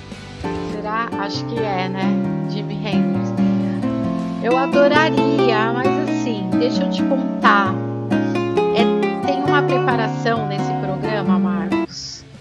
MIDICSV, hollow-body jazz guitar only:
0, 0, Header, 1, 2, 480
1, 0, Start_track
1, 0, Tempo, 450789
1, 463, Time_signature, 4, 2, 24, 8
1, 12626, End_track
2, 0, Start_track
2, 0, Title_t, "Hollow-body jazz guitar"
2, 0, Program_c, 0, 26
2, 4801, Note_on_c, 0, 64, 80
2, 5036, Note_off_c, 0, 64, 0
2, 5040, Note_on_c, 0, 65, 74
2, 5281, Note_off_c, 0, 65, 0
2, 5281, Note_on_c, 0, 69, 90
2, 5496, Note_off_c, 0, 69, 0
2, 5509, Note_on_c, 0, 69, 96
2, 5730, Note_off_c, 0, 69, 0
2, 5734, Note_on_c, 0, 67, 78
2, 6186, Note_off_c, 0, 67, 0
2, 6224, Note_on_c, 0, 66, 77
2, 6465, Note_off_c, 0, 66, 0
2, 6469, Note_on_c, 0, 63, 72
2, 7384, Note_off_c, 0, 63, 0
2, 8648, Note_on_c, 0, 63, 73
2, 8860, Note_off_c, 0, 63, 0
2, 8892, Note_on_c, 0, 65, 84
2, 9125, Note_off_c, 0, 65, 0
2, 9127, Note_on_c, 0, 68, 89
2, 9350, Note_off_c, 0, 68, 0
2, 9363, Note_on_c, 0, 68, 92
2, 9601, Note_off_c, 0, 68, 0
2, 9610, Note_on_c, 0, 67, 80
2, 10045, Note_off_c, 0, 67, 0
2, 10091, Note_on_c, 0, 66, 79
2, 10309, Note_off_c, 0, 66, 0
2, 10321, Note_on_c, 0, 66, 73
2, 11230, Note_off_c, 0, 66, 0
2, 12478, Note_on_c, 0, 64, 76
2, 12626, Note_off_c, 0, 64, 0
2, 12626, End_track
0, 0, End_of_file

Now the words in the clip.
Será? Acho que é, né? Jimi Hendrix. Eu adoraria, mas assim, deixa eu te contar. É, tem uma preparação nesse programa, Marcos,